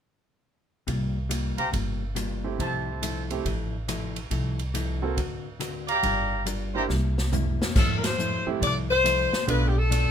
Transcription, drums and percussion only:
0.88 kick, ride
1.31 hi-hat pedal, ride
1.58 ride
1.73 kick, ride
2.16 cross-stick, hi-hat pedal, ride
2.60 kick, ride
3.03 hi-hat pedal, ride
3.30 ride
3.46 kick, ride
3.89 cross-stick, hi-hat pedal, ride
4.16 ride
4.31 kick, ride
4.59 ride
4.75 hi-hat pedal, ride
5.17 kick, ride
5.61 cross-stick, hi-hat pedal, ride
5.88 ride
6.03 kick, ride
6.46 hi-hat pedal, ride
6.89 snare
7.18 snare
7.33 floor tom, hi-hat pedal
7.62 snare
7.76 kick, snare, crash
8.04 snare, ride
8.19 hi-hat pedal
8.62 kick, ride
9.06 cross-stick, hi-hat pedal, ride
9.33 snare
9.48 kick, ride
9.92 hi-hat pedal, ride

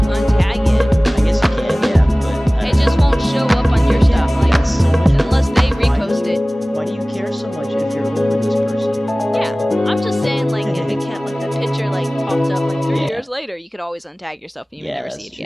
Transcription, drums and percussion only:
0.02 high conga, shaker
0.15 open hi-hat, shaker
0.28 shaker
0.40 kick, shaker
0.54 high conga, shaker
0.66 open hi-hat, high conga, shaker
0.80 cross-stick, shaker
0.92 kick, low conga, shaker
1.06 snare, shaker
1.17 open hi-hat, high conga, shaker
1.32 shaker
1.43 kick, snare, clap, high conga, shaker
1.58 cross-stick, shaker
1.69 cross-stick, open hi-hat, low conga, shaker
1.83 cross-stick, snare, high conga, shaker
1.95 kick, low conga, shaker
2.09 high conga, shaker
2.21 open hi-hat, shaker
2.35 shaker
2.47 kick, shaker
2.61 high conga, shaker
2.72 open hi-hat, high conga, shaker
2.87 cross-stick, shaker
2.99 kick, low conga, shaker
3.13 cross-stick, shaker
3.24 open hi-hat, high conga, shaker
3.39 shaker
3.50 kick, clap, high conga, shaker
3.65 cross-stick, shaker
3.76 open hi-hat, low conga, shaker
3.90 cross-stick, high conga, shaker
4.02 kick, low conga, shaker
4.15 high conga, shaker
4.28 open hi-hat, shaker
4.41 shaker
4.53 kick, clap, shaker
4.68 high conga, shaker
4.79 open hi-hat, high conga, shaker
4.94 cross-stick, shaker
5.06 kick, low conga, shaker
5.20 cross-stick, snare, shaker
5.31 open hi-hat, high conga, shaker
5.46 shaker
5.57 kick, snare, clap, high conga, shaker
5.71 cross-stick, shaker
5.83 cross-stick, open hi-hat, low conga, shaker
5.97 high conga
6.09 shaker
6.24 shaker
6.35 shaker
6.48 shaker
6.61 shaker
6.75 shaker
6.87 shaker
7.01 shaker
7.13 shaker
7.26 shaker
7.38 shaker
7.53 shaker
7.64 shaker
7.79 shaker
7.90 shaker
8.05 shaker
8.16 shaker
8.30 shaker
8.42 shaker
8.55 shaker
8.68 shaker
8.82 shaker
8.94 shaker
9.08 shaker
9.20 shaker
9.33 shaker
9.45 shaker
9.60 shaker
9.71 shaker
9.86 shaker
9.97 shaker
10.12 shaker
10.23 shaker
10.37 shaker
10.49 shaker
10.62 shaker
10.75 shaker
10.89 shaker
11.01 shaker
11.15 shaker
11.27 shaker
11.40 shaker
11.52 shaker
11.66 shaker
11.78 shaker
11.93 shaker
12.04 shaker
12.18 shaker
12.30 shaker
12.44 shaker
12.56 shaker
12.69 shaker
12.82 shaker
12.95 shaker

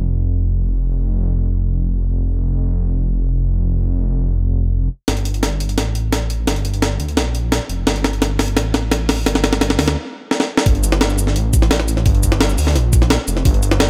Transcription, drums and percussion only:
5.08 snare, closed hi-hat
5.17 closed hi-hat
5.25 closed hi-hat
5.34 closed hi-hat
5.43 snare, closed hi-hat
5.60 closed hi-hat
5.69 closed hi-hat
5.78 snare, closed hi-hat
5.95 closed hi-hat
6.12 snare, closed hi-hat
6.30 closed hi-hat
6.47 snare, closed hi-hat
6.56 closed hi-hat
6.65 closed hi-hat
6.74 closed hi-hat
6.82 snare, closed hi-hat
7.00 closed hi-hat
7.08 closed hi-hat
7.17 snare, closed hi-hat
7.35 closed hi-hat
7.52 snare, closed hi-hat
7.69 closed hi-hat
7.87 snare, closed hi-hat
7.96 closed hi-hat
8.04 snare, closed hi-hat
8.13 closed hi-hat
8.22 snare, closed hi-hat
8.39 snare, open hi-hat
8.48 closed hi-hat
8.57 snare, closed hi-hat
8.74 snare, closed hi-hat
8.92 snare, closed hi-hat
9.09 snare, open hi-hat
9.26 snare, closed hi-hat
9.35 snare, closed hi-hat
9.44 snare, closed hi-hat
9.53 snare, closed hi-hat
9.61 snare, closed hi-hat
9.70 snare
9.79 snare, open hi-hat
9.88 snare, closed hi-hat
10.31 snare
10.40 snare
10.57 snare
10.66 kick, closed hi-hat
10.75 closed hi-hat
10.83 closed hi-hat, shaker
10.92 snare
11.01 snare, closed hi-hat
11.10 shaker
11.18 closed hi-hat, shaker
11.27 snare
11.36 closed hi-hat
11.53 kick, closed hi-hat, shaker
11.62 snare
11.71 snare, closed hi-hat
11.80 snare
11.88 closed hi-hat, shaker
11.97 snare
12.06 kick, closed hi-hat
12.15 closed hi-hat
12.23 kick, closed hi-hat, shaker
12.32 snare
12.41 snare, closed hi-hat
12.49 shaker
12.58 open hi-hat, shaker
12.67 snare
12.76 snare, closed hi-hat
12.93 kick, closed hi-hat, shaker
13.02 snare
13.10 snare, closed hi-hat
13.28 closed hi-hat, shaker
13.37 snare
13.45 kick, closed hi-hat
13.54 closed hi-hat
13.63 closed hi-hat, shaker
13.71 snare
13.80 snare, closed hi-hat

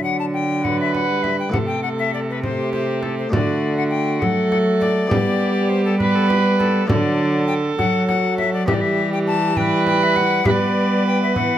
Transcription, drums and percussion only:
0.65 frame drum
0.95 frame drum
1.24 frame drum
1.54 frame drum
2.43 frame drum
2.73 frame drum
3.03 frame drum
3.33 frame drum
4.22 frame drum
4.52 frame drum
4.82 frame drum
5.11 frame drum
6.00 frame drum
6.30 frame drum
6.60 frame drum
6.89 frame drum
7.79 frame drum
8.09 frame drum
8.38 frame drum
8.68 frame drum
9.57 frame drum
9.87 frame drum
10.16 frame drum
10.45 frame drum
11.36 frame drum

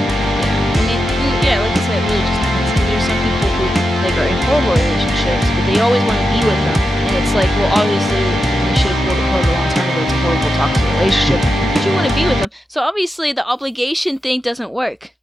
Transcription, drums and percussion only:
0.10 ride
0.43 ride
0.75 kick, crash
1.09 ride
1.42 kick, ride
1.76 snare, ride
2.09 ride
2.44 ride
2.76 kick, ride
3.09 ride
3.42 kick, ride
3.76 snare, ride
4.09 ride
4.42 ride
4.76 kick, crash
5.08 ride
5.42 kick, ride
5.75 snare, ride
6.09 ride
6.42 ride
6.75 kick, ride
7.09 ride
7.42 kick, ride
7.76 snare, ride
8.10 ride
8.43 ride
8.76 kick, crash
9.10 ride
9.43 kick, ride
9.76 snare, ride
10.09 ride
10.42 ride
10.75 kick, ride
11.09 ride
11.43 kick, ride
11.76 snare, ride
12.09 ride

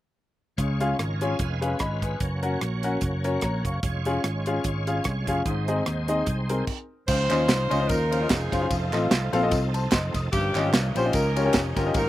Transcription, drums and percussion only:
0.58 kick, closed hi-hat
0.81 closed hi-hat
0.99 cross-stick, closed hi-hat
1.21 closed hi-hat
1.39 kick, cross-stick, closed hi-hat
1.62 closed hi-hat
1.79 kick, cross-stick, closed hi-hat
2.02 kick, cross-stick, closed hi-hat
2.20 kick, closed hi-hat
2.43 closed hi-hat
2.61 cross-stick, closed hi-hat
2.83 closed hi-hat
3.01 kick, cross-stick, closed hi-hat
3.24 closed hi-hat
3.41 kick, cross-stick, closed hi-hat
3.65 kick, closed hi-hat
3.83 kick, closed hi-hat
4.05 closed hi-hat
4.24 cross-stick, closed hi-hat
4.46 closed hi-hat
4.64 kick, cross-stick, closed hi-hat
4.87 closed hi-hat
5.04 kick, cross-stick, closed hi-hat
5.27 kick, closed hi-hat
5.46 kick, closed hi-hat
5.68 closed hi-hat
5.86 cross-stick, closed hi-hat
6.08 closed hi-hat
6.26 kick, cross-stick, closed hi-hat
6.49 closed hi-hat
6.67 kick, crash
7.08 kick, crash, tambourine
7.30 clap, ride, tambourine
7.49 snare, clap, ride, tambourine
7.71 ride, tambourine
7.89 kick, ride, tambourine
8.12 ride, tambourine
8.29 kick, snare, clap, ride, tambourine
8.52 kick, snare, ride, tambourine
8.71 kick, ride, tambourine
8.93 clap, ride, tambourine
9.11 snare, clap, ride, tambourine
9.33 ride, tambourine
9.51 kick, snare, ride, tambourine
9.74 ride, tambourine
9.91 kick, snare, clap, ride, tambourine
10.14 kick, snare, ride, tambourine
10.33 kick, ride, tambourine
10.55 clap, ride, tambourine
10.73 snare, clap, ride, tambourine
10.96 ride, tambourine
11.13 kick, snare, ride, tambourine
11.36 ride, tambourine
11.53 kick, snare, clap, ride, tambourine
11.77 kick, snare, ride, tambourine
11.94 kick, ride, tambourine

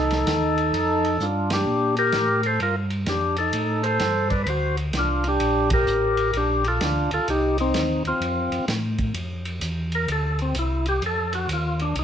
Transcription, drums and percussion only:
0.11 snare, ride
0.27 snare, hi-hat pedal, ride
0.58 ride
0.74 ride
1.05 ride
1.20 hi-hat pedal
1.50 snare, ride
1.97 ride
2.12 snare, hi-hat pedal, ride
2.43 ride
2.60 ride
2.90 ride
3.06 snare, hi-hat pedal, ride
3.36 ride
3.53 ride
3.84 ride
4.00 snare, hi-hat pedal, ride
4.30 kick, ride
4.46 ride
4.77 ride
4.93 snare, hi-hat pedal, ride
5.24 ride
5.40 ride
5.70 kick, ride
5.87 hi-hat pedal
6.17 ride
6.33 ride
6.64 ride
6.81 snare, hi-hat pedal, ride
7.11 ride
7.28 ride
7.58 ride
7.74 snare, hi-hat pedal, ride
8.05 ride
8.22 ride
8.52 ride
8.68 snare, hi-hat pedal, ride
8.98 kick, ride
9.14 ride
9.45 ride
9.61 hi-hat pedal, ride
9.92 ride
10.08 ride
10.39 ride
10.55 hi-hat pedal, ride
10.86 ride
11.02 ride
11.33 ride
11.49 hi-hat pedal, ride
11.79 ride
11.95 ride

